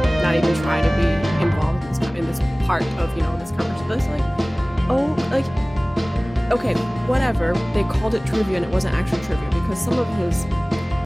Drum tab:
RD |x-x-x-x-x-x-----|----------------|----------------|----------------|
HH |----------------|x-x-x-x-x-x-x-x-|x-x-x-x-x-x-x-x-|x-x-x-x-x-x-x-x-|
SD |----o-------o---|----o-------o---|----o-------o---|----o-------o---|
T1 |-------------o--|----------------|----------------|----------------|
T2 |--------------o-|----------------|----------------|----------------|
FT |---------------o|----------------|----------------|----------------|
BD |o-------o-o-----|o-------o-o---o-|o-------o-o---o-|o-------o-o---o-|

RD |----------------|----------------|----------------|
HH |x-x-x-x-x-x-x-x-|x-x-x-x-x-x-x-x-|x-x-x-x-x-x-x-x-|
SD |----o-------o---|----o-------o---|----o-------o---|
T1 |----------------|----------------|----------------|
T2 |----------------|----------------|----------------|
FT |----------------|----------------|----------------|
BD |o-------o-o---o-|o-------o-o---o-|o-------o-o---o-|